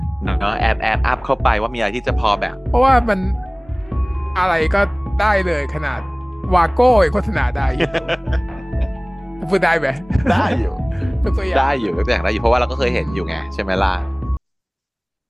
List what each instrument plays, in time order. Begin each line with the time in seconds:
Already playing: felt piano C#3 G#3 E4 G#4, celesta G#5
0.02 808-style bass C#2, closed hi-hat
0.23 808-style bass F#1, felt piano C#3 F#3 E4, celesta F#5, kick, closed hi-hat
0.28 felt piano A4
0.37 closed hi-hat
0.48 celesta E5, clap, closed hi-hat
0.60 808-style bass F#1, kick, closed hi-hat
0.71 closed hi-hat
0.79 closed hi-hat
0.86 closed hi-hat
0.94 808-style bass F#1, celesta A5, kick
1.06 closed hi-hat
1.17 clap, closed hi-hat
1.29 closed hi-hat
1.40 808-style bass F#1, celesta E5, kick, closed hi-hat
1.51 closed hi-hat
1.62 celesta G#5, closed hi-hat
1.74 closed hi-hat
1.86 closed hi-hat
2.06 808-style bass F#1, felt piano C#3 F#3 E4, celesta F#5, kick, closed hi-hat, riser
2.12 felt piano A4
2.20 closed hi-hat
2.31 celesta E5, clap, closed hi-hat
2.43 closed hi-hat
2.54 closed hi-hat
2.66 808-style bass F#1, kick, closed hi-hat
2.77 celesta A5, open hi-hat
2.89 808-style bass F#1, kick, closed hi-hat
3.00 celesta G#5, clap, closed hi-hat
3.12 closed hi-hat
3.23 808-style bass F#1, kick, closed hi-hat
3.35 celesta F#5, closed hi-hat
3.46 celesta E5, closed hi-hat
3.69 808-style bass F#1, closed hi-hat
3.75 closed hi-hat
3.80 closed hi-hat
3.86 closed hi-hat
3.92 808-style bass C#2, string section C#3 E3 G#3 E4, flute G#5, celesta C#6, kick, closed hi-hat, crash, impact
4.03 closed hi-hat
4.14 celesta C6, closed hi-hat
4.26 closed hi-hat
4.38 closed hi-hat
4.49 closed hi-hat
4.60 808-style bass C#2, celesta C#6, flute C#6, kick
4.72 closed hi-hat
4.83 clap, closed hi-hat
4.95 closed hi-hat
5.06 808-style bass C#2, celesta G#5, kick, closed hi-hat
5.18 closed hi-hat
5.29 celesta C6, closed hi-hat
5.41 closed hi-hat
5.52 flute A5, closed hi-hat
5.75 flute G#5, celesta C#6, closed hi-hat
5.87 closed hi-hat
5.98 celesta C6, clap, closed hi-hat
6.09 closed hi-hat
6.21 closed hi-hat
6.32 closed hi-hat
6.44 808-style bass C#2, celesta C#6, kick, open hi-hat
6.56 closed hi-hat
6.67 clap, closed hi-hat
6.78 closed hi-hat
6.89 808-style bass C#2, celesta C#6, kick, closed hi-hat
7.01 closed hi-hat
7.12 celesta G#5, closed hi-hat
7.24 closed hi-hat
7.35 808-style bass C#2, kick, closed hi-hat
7.58 808-style bass F#1, string section C#3 F#3 A3, flute E5, celesta F#5, kick, closed hi-hat
7.70 closed hi-hat
7.81 celesta E5, closed hi-hat
7.92 closed hi-hat
8.04 closed hi-hat
8.16 closed hi-hat
8.27 808-style bass F#1, celesta A5, flute A5, kick
8.39 closed hi-hat
8.50 clap, closed hi-hat
8.62 closed hi-hat
8.73 808-style bass F#1, celesta E5, kick, closed hi-hat
8.84 closed hi-hat
8.96 celesta G#5, closed hi-hat
9.07 closed hi-hat
9.19 flute F#5, closed hi-hat
9.42 flute E5, celesta F#5, closed hi-hat
9.53 closed hi-hat
9.64 celesta E5, clap, closed hi-hat
9.76 closed hi-hat
9.87 closed hi-hat
9.99 closed hi-hat
10.10 808-style bass F#2, celesta A5, kick, open hi-hat
10.22 closed hi-hat
10.27 closed hi-hat
10.33 celesta G#5, clap, closed hi-hat
10.39 closed hi-hat
10.45 closed hi-hat
10.56 808-style bass F#1, kick, clap, closed hi-hat
10.68 celesta F#5, closed hi-hat
10.79 808-style bass F#2, celesta E5, kick, closed hi-hat
10.90 closed hi-hat
11.02 808-style bass F#1, snare, closed hi-hat
11.13 808-style bass F#1, kick
11.22 808-style bass C#2, felt piano C#3 G#3 E4, string section E3 G#3, flute G#5, celesta C#6, kick, crash
11.27 felt piano G#4
11.36 closed hi-hat
11.48 celesta C6, closed hi-hat
11.59 closed hi-hat
11.70 closed hi-hat
11.82 closed hi-hat
11.93 808-style bass C#2, celesta C#6, flute C#6, kick
12.05 closed hi-hat
12.16 clap, closed hi-hat
12.28 closed hi-hat
12.39 808-style bass C#2, celesta G#5, kick, closed hi-hat
12.51 closed hi-hat
12.62 celesta C6, closed hi-hat
12.73 closed hi-hat
12.85 flute A5, closed hi-hat
13.05 felt piano C#3 G#3 E4, flute G#5, celesta C#6, closed hi-hat
13.11 felt piano G#4
13.19 closed hi-hat
13.30 celesta C6, clap, closed hi-hat
13.42 closed hi-hat
13.54 closed hi-hat
13.65 closed hi-hat
13.77 808-style bass C#2, celesta C#6, kick, open hi-hat
13.89 closed hi-hat
13.99 clap, closed hi-hat
14.11 closed hi-hat
14.22 808-style bass C#2, celesta C#6, kick, closed hi-hat
14.34 closed hi-hat